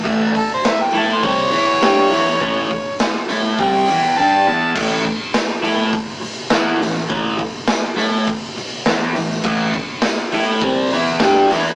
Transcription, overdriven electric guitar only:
0.04 A2 E3 A3
0.34 muted overdriven electric guitar stroke
0.93 A3 E4 A4
1.23 C3 G3 C4
1.51 E3 B3 E4
1.81 G3 D4 G4
2.11 E3 B3 E4
2.40 A2 E3 A3
2.70 muted overdriven electric guitar stroke
3.29 A3 E4 A4
3.59 C3 G3 C4
3.88 E3 B3 E4
4.18 G3 D4 G4
4.47 E3 B3 E4
4.75 A2 E3 A3
5.06 muted overdriven electric guitar stroke
5.63 A3 E4 A4
5.93 muted overdriven electric guitar stroke
6.22 muted overdriven electric guitar stroke
6.51 E3 B3 E4
6.81 A2 E3
7.09 A2 E3 A3
7.39 muted overdriven electric guitar stroke
7.96 A3 E4 A4
8.28 muted overdriven electric guitar stroke
8.58 muted overdriven electric guitar stroke
8.86 E3 B3 E4
9.15 A2 E3
9.44 A2 E3 A3
9.76 muted overdriven electric guitar stroke
10.32 A3 E4 A4
10.62 C3 G3 C4
10.93 E3 B3 E4
11.21 G3 D4 G4
11.51 E3 B3 E4

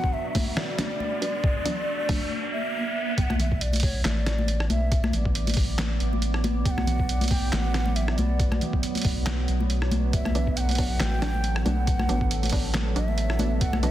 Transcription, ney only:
Already playing: F#5
0.13 E5
0.57 D5
2.53 E5
3.18 G5
3.23 F#5
3.40 E5
3.61 D5
3.83 C#5
4.05 D5
4.70 E5
6.66 G5
6.71 F#5
7.31 G5
7.52 G5
7.57 F#5
7.96 E5
8.12 E5
8.18 D5
10.13 E5
10.57 F#5 G5
11.00 G5
11.65 F#5
12.96 E5
13.61 F#5
13.82 E5

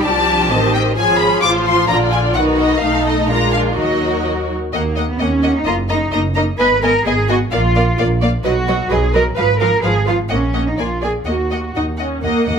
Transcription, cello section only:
Already playing: G4
0.97 G#4
1.42 F4
1.89 D4
2.35 D#4
2.82 D#4
3.29 F4
3.77 F#4
4.73 A#3
5.09 B3
5.20 C#4
5.56 D#4
5.66 F4
5.90 D#4
6.13 D#4
6.36 D#4
6.59 B4
6.83 A#4
7.06 G#4
7.29 F#4
7.52 F4
8.45 F#4
8.91 G#4
9.14 A#4
9.37 B4
9.60 A#4
9.84 G#4
10.07 F4
10.30 C#4
10.67 D#4
10.78 F4
11.02 G#4
11.26 F#4
12.23 D#2
12.47 D#2

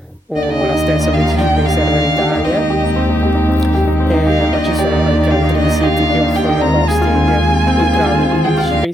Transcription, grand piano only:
0.36 D4
0.48 D#4
0.61 G4
0.74 D#4
0.87 D4
1.00 D#4
1.13 G4
1.27 D#4
1.39 D4
1.52 D#4
1.65 G4
1.78 D#4
1.91 D4
2.05 D#4
2.18 G4
2.31 D#4
2.44 C4
2.57 D#4
2.70 G4
2.83 D#4
2.96 C4
3.09 D#4
3.22 G4
3.35 D#4
3.48 C4
3.61 D#4
3.74 G4
3.87 D#4
4.00 C4
4.13 D#4
4.26 G4
4.40 D#4
4.53 D4
4.66 D#4
4.78 G4
4.91 D#4
5.05 D4
5.17 D#4
5.31 G4
5.44 D#4
5.57 D4
5.70 D#4
5.83 G4
5.97 D#4
6.10 D4
6.23 D#4
6.35 G4
6.49 D#4
6.62 C4
6.75 F4
6.88 G#4
7.01 F4
7.15 C4
7.28 F4
7.41 G#4
7.54 F4
7.67 C4
7.80 F4
7.93 G#4
8.06 F4
8.18 C4
8.31 F4
8.45 G#4
8.57 F4
8.70 D4

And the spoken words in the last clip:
o la stessa BTC Pay Server Italia, eh, ma ci sono anche altri siti che offrono l'hosting in cloud di BTC Pay